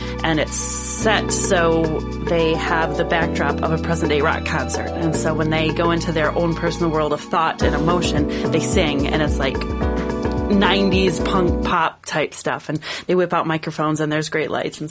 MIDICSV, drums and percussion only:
0, 0, Header, 1, 2, 480
1, 0, Start_track
1, 0, Key_signature, 2, "minor"
1, 0, Tempo, 550459
1, 883, Time_signature, 4, 2, 24, 8
1, 10217, End_track
2, 0, Start_track
2, 0, Title_t, "Drums"
2, 57, Note_on_c, 9, 82, 59
2, 144, Note_off_c, 9, 82, 0
2, 162, Note_on_c, 9, 82, 93
2, 249, Note_off_c, 9, 82, 0
2, 293, Note_on_c, 9, 82, 53
2, 381, Note_off_c, 9, 82, 0
2, 408, Note_on_c, 9, 82, 78
2, 495, Note_off_c, 9, 82, 0
2, 538, Note_on_c, 9, 82, 58
2, 625, Note_off_c, 9, 82, 0
2, 646, Note_on_c, 9, 82, 72
2, 733, Note_off_c, 9, 82, 0
2, 775, Note_on_c, 9, 82, 41
2, 863, Note_off_c, 9, 82, 0
2, 884, Note_on_c, 9, 82, 58
2, 971, Note_off_c, 9, 82, 0
2, 1021, Note_on_c, 9, 82, 54
2, 1108, Note_off_c, 9, 82, 0
2, 1125, Note_on_c, 9, 37, 89
2, 1125, Note_on_c, 9, 82, 81
2, 1212, Note_off_c, 9, 37, 0
2, 1212, Note_off_c, 9, 82, 0
2, 1258, Note_on_c, 9, 82, 47
2, 1259, Note_on_c, 9, 37, 92
2, 1345, Note_off_c, 9, 82, 0
2, 1346, Note_off_c, 9, 37, 0
2, 1367, Note_on_c, 9, 82, 68
2, 1454, Note_off_c, 9, 82, 0
2, 1496, Note_on_c, 9, 82, 52
2, 1583, Note_off_c, 9, 82, 0
2, 1606, Note_on_c, 9, 37, 95
2, 1608, Note_on_c, 9, 82, 96
2, 1693, Note_off_c, 9, 37, 0
2, 1696, Note_off_c, 9, 82, 0
2, 1738, Note_on_c, 9, 82, 52
2, 1825, Note_off_c, 9, 82, 0
2, 1846, Note_on_c, 9, 82, 69
2, 1933, Note_off_c, 9, 82, 0
2, 1979, Note_on_c, 9, 37, 91
2, 1979, Note_on_c, 9, 82, 61
2, 2066, Note_off_c, 9, 37, 0
2, 2066, Note_off_c, 9, 82, 0
2, 2083, Note_on_c, 9, 82, 90
2, 2171, Note_off_c, 9, 82, 0
2, 2214, Note_on_c, 9, 82, 55
2, 2301, Note_off_c, 9, 82, 0
2, 2328, Note_on_c, 9, 82, 76
2, 2415, Note_off_c, 9, 82, 0
2, 2459, Note_on_c, 9, 82, 54
2, 2546, Note_off_c, 9, 82, 0
2, 2566, Note_on_c, 9, 82, 72
2, 2653, Note_off_c, 9, 82, 0
2, 2696, Note_on_c, 9, 82, 39
2, 2783, Note_off_c, 9, 82, 0
2, 2805, Note_on_c, 9, 82, 59
2, 2893, Note_off_c, 9, 82, 0
2, 2941, Note_on_c, 9, 82, 55
2, 3028, Note_off_c, 9, 82, 0
2, 3045, Note_on_c, 9, 37, 91
2, 3045, Note_on_c, 9, 82, 82
2, 3132, Note_off_c, 9, 37, 0
2, 3132, Note_off_c, 9, 82, 0
2, 3178, Note_on_c, 9, 82, 50
2, 3265, Note_off_c, 9, 82, 0
2, 3286, Note_on_c, 9, 82, 70
2, 3374, Note_off_c, 9, 82, 0
2, 3416, Note_on_c, 9, 82, 51
2, 3503, Note_off_c, 9, 82, 0
2, 3525, Note_on_c, 9, 37, 98
2, 3528, Note_on_c, 9, 82, 92
2, 3613, Note_off_c, 9, 37, 0
2, 3615, Note_off_c, 9, 82, 0
2, 3658, Note_on_c, 9, 82, 51
2, 3745, Note_off_c, 9, 82, 0
2, 3765, Note_on_c, 9, 82, 69
2, 3853, Note_off_c, 9, 82, 0
2, 3899, Note_on_c, 9, 82, 60
2, 3986, Note_off_c, 9, 82, 0
2, 4002, Note_on_c, 9, 82, 91
2, 4090, Note_off_c, 9, 82, 0
2, 4133, Note_on_c, 9, 82, 55
2, 4135, Note_on_c, 9, 37, 94
2, 4220, Note_off_c, 9, 82, 0
2, 4222, Note_off_c, 9, 37, 0
2, 4248, Note_on_c, 9, 82, 78
2, 4335, Note_off_c, 9, 82, 0
2, 4377, Note_on_c, 9, 82, 57
2, 4465, Note_off_c, 9, 82, 0
2, 4485, Note_on_c, 9, 82, 70
2, 4486, Note_on_c, 9, 37, 87
2, 4572, Note_off_c, 9, 82, 0
2, 4573, Note_off_c, 9, 37, 0
2, 4615, Note_on_c, 9, 82, 41
2, 4702, Note_off_c, 9, 82, 0
2, 4724, Note_on_c, 9, 82, 59
2, 4812, Note_off_c, 9, 82, 0
2, 4860, Note_on_c, 9, 82, 57
2, 4948, Note_off_c, 9, 82, 0
2, 4964, Note_on_c, 9, 37, 92
2, 4964, Note_on_c, 9, 82, 84
2, 5051, Note_off_c, 9, 37, 0
2, 5051, Note_off_c, 9, 82, 0
2, 5097, Note_on_c, 9, 82, 48
2, 5098, Note_on_c, 9, 37, 95
2, 5184, Note_off_c, 9, 82, 0
2, 5185, Note_off_c, 9, 37, 0
2, 5205, Note_on_c, 9, 82, 71
2, 5292, Note_off_c, 9, 82, 0
2, 5334, Note_on_c, 9, 82, 51
2, 5422, Note_off_c, 9, 82, 0
2, 5444, Note_on_c, 9, 37, 98
2, 5447, Note_on_c, 9, 82, 91
2, 5531, Note_off_c, 9, 37, 0
2, 5534, Note_off_c, 9, 82, 0
2, 5576, Note_on_c, 9, 82, 52
2, 5664, Note_off_c, 9, 82, 0
2, 5683, Note_on_c, 9, 82, 73
2, 5770, Note_off_c, 9, 82, 0
2, 5816, Note_on_c, 9, 82, 59
2, 5817, Note_on_c, 9, 37, 95
2, 5904, Note_off_c, 9, 37, 0
2, 5904, Note_off_c, 9, 82, 0
2, 5921, Note_on_c, 9, 82, 96
2, 6009, Note_off_c, 9, 82, 0
2, 6051, Note_on_c, 9, 82, 56
2, 6139, Note_off_c, 9, 82, 0
2, 6642, Note_on_c, 9, 49, 94
2, 6642, Note_on_c, 9, 82, 62
2, 6643, Note_on_c, 9, 36, 111
2, 6729, Note_off_c, 9, 49, 0
2, 6729, Note_off_c, 9, 82, 0
2, 6730, Note_off_c, 9, 36, 0
2, 6777, Note_on_c, 9, 82, 59
2, 6865, Note_off_c, 9, 82, 0
2, 6881, Note_on_c, 9, 37, 95
2, 6881, Note_on_c, 9, 46, 50
2, 6881, Note_on_c, 9, 82, 87
2, 6884, Note_on_c, 9, 63, 75
2, 6968, Note_off_c, 9, 37, 0
2, 6968, Note_off_c, 9, 46, 0
2, 6968, Note_off_c, 9, 82, 0
2, 6971, Note_off_c, 9, 63, 0
2, 7015, Note_on_c, 9, 63, 77
2, 7015, Note_on_c, 9, 82, 48
2, 7102, Note_off_c, 9, 63, 0
2, 7102, Note_off_c, 9, 82, 0
2, 7121, Note_on_c, 9, 36, 84
2, 7123, Note_on_c, 9, 82, 75
2, 7124, Note_on_c, 9, 64, 65
2, 7208, Note_off_c, 9, 36, 0
2, 7211, Note_off_c, 9, 64, 0
2, 7211, Note_off_c, 9, 82, 0
2, 7253, Note_on_c, 9, 82, 53
2, 7340, Note_off_c, 9, 82, 0
2, 7362, Note_on_c, 9, 37, 96
2, 7364, Note_on_c, 9, 63, 78
2, 7365, Note_on_c, 9, 46, 60
2, 7365, Note_on_c, 9, 82, 98
2, 7450, Note_off_c, 9, 37, 0
2, 7451, Note_off_c, 9, 63, 0
2, 7453, Note_off_c, 9, 46, 0
2, 7453, Note_off_c, 9, 82, 0
2, 7495, Note_on_c, 9, 82, 55
2, 7582, Note_off_c, 9, 82, 0
2, 7601, Note_on_c, 9, 82, 74
2, 7604, Note_on_c, 9, 36, 116
2, 7604, Note_on_c, 9, 64, 80
2, 7688, Note_off_c, 9, 82, 0
2, 7691, Note_off_c, 9, 36, 0
2, 7692, Note_off_c, 9, 64, 0
2, 7735, Note_on_c, 9, 82, 65
2, 7739, Note_on_c, 9, 63, 69
2, 7822, Note_off_c, 9, 82, 0
2, 7826, Note_off_c, 9, 63, 0
2, 7840, Note_on_c, 9, 46, 61
2, 7840, Note_on_c, 9, 82, 101
2, 7927, Note_off_c, 9, 46, 0
2, 7927, Note_off_c, 9, 82, 0
2, 7971, Note_on_c, 9, 82, 58
2, 7973, Note_on_c, 9, 37, 94
2, 7977, Note_on_c, 9, 63, 81
2, 8058, Note_off_c, 9, 82, 0
2, 8060, Note_off_c, 9, 37, 0
2, 8064, Note_off_c, 9, 63, 0
2, 8082, Note_on_c, 9, 36, 100
2, 8086, Note_on_c, 9, 82, 82
2, 8170, Note_off_c, 9, 36, 0
2, 8173, Note_off_c, 9, 82, 0
2, 8214, Note_on_c, 9, 63, 76
2, 8216, Note_on_c, 9, 82, 60
2, 8301, Note_off_c, 9, 63, 0
2, 8303, Note_off_c, 9, 82, 0
2, 8324, Note_on_c, 9, 46, 42
2, 8324, Note_on_c, 9, 82, 74
2, 8326, Note_on_c, 9, 37, 92
2, 8412, Note_off_c, 9, 46, 0
2, 8412, Note_off_c, 9, 82, 0
2, 8413, Note_off_c, 9, 37, 0
2, 8454, Note_on_c, 9, 82, 45
2, 8541, Note_off_c, 9, 82, 0
2, 8563, Note_on_c, 9, 36, 112
2, 8563, Note_on_c, 9, 82, 61
2, 8650, Note_off_c, 9, 82, 0
2, 8651, Note_off_c, 9, 36, 0
2, 8697, Note_on_c, 9, 38, 66
2, 8698, Note_on_c, 9, 82, 57
2, 8784, Note_off_c, 9, 38, 0
2, 8785, Note_off_c, 9, 82, 0
2, 8803, Note_on_c, 9, 37, 92
2, 8803, Note_on_c, 9, 46, 53
2, 8803, Note_on_c, 9, 82, 84
2, 8805, Note_on_c, 9, 63, 80
2, 8890, Note_off_c, 9, 37, 0
2, 8890, Note_off_c, 9, 46, 0
2, 8890, Note_off_c, 9, 82, 0
2, 8892, Note_off_c, 9, 63, 0
2, 8935, Note_on_c, 9, 63, 76
2, 8936, Note_on_c, 9, 82, 48
2, 8937, Note_on_c, 9, 37, 101
2, 9023, Note_off_c, 9, 63, 0
2, 9023, Note_off_c, 9, 82, 0
2, 9024, Note_off_c, 9, 37, 0
2, 9042, Note_on_c, 9, 36, 88
2, 9044, Note_on_c, 9, 64, 65
2, 9044, Note_on_c, 9, 82, 75
2, 9129, Note_off_c, 9, 36, 0
2, 9132, Note_off_c, 9, 64, 0
2, 9132, Note_off_c, 9, 82, 0
2, 9174, Note_on_c, 9, 82, 52
2, 9261, Note_off_c, 9, 82, 0
2, 9283, Note_on_c, 9, 37, 100
2, 9285, Note_on_c, 9, 63, 77
2, 9286, Note_on_c, 9, 46, 58
2, 9286, Note_on_c, 9, 82, 97
2, 9370, Note_off_c, 9, 37, 0
2, 9373, Note_off_c, 9, 46, 0
2, 9373, Note_off_c, 9, 63, 0
2, 9373, Note_off_c, 9, 82, 0
2, 9416, Note_on_c, 9, 82, 56
2, 9503, Note_off_c, 9, 82, 0
2, 9524, Note_on_c, 9, 82, 72
2, 9525, Note_on_c, 9, 64, 76
2, 9526, Note_on_c, 9, 36, 119
2, 9611, Note_off_c, 9, 82, 0
2, 9612, Note_off_c, 9, 64, 0
2, 9613, Note_off_c, 9, 36, 0
2, 9656, Note_on_c, 9, 82, 63
2, 9657, Note_on_c, 9, 37, 101
2, 9659, Note_on_c, 9, 63, 70
2, 9743, Note_off_c, 9, 82, 0
2, 9744, Note_off_c, 9, 37, 0
2, 9746, Note_off_c, 9, 63, 0
2, 9762, Note_on_c, 9, 46, 58
2, 9762, Note_on_c, 9, 82, 96
2, 9850, Note_off_c, 9, 46, 0
2, 9850, Note_off_c, 9, 82, 0
2, 9892, Note_on_c, 9, 82, 55
2, 9898, Note_on_c, 9, 63, 81
2, 9980, Note_off_c, 9, 82, 0
2, 9986, Note_off_c, 9, 63, 0
2, 10003, Note_on_c, 9, 36, 98
2, 10006, Note_on_c, 9, 82, 80
2, 10090, Note_off_c, 9, 36, 0
2, 10094, Note_off_c, 9, 82, 0
2, 10134, Note_on_c, 9, 63, 78
2, 10137, Note_on_c, 9, 82, 60
2, 10217, Note_off_c, 9, 63, 0
2, 10217, Note_off_c, 9, 82, 0
2, 10217, End_track
0, 0, End_of_file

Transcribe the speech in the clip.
and it's set so they have the backdrop of a present day rock concert. And so when they go into their own personal world of thought and emotion, they sing, and it's like 90s punk pop type stuff and they whip out microphones and there's great lights and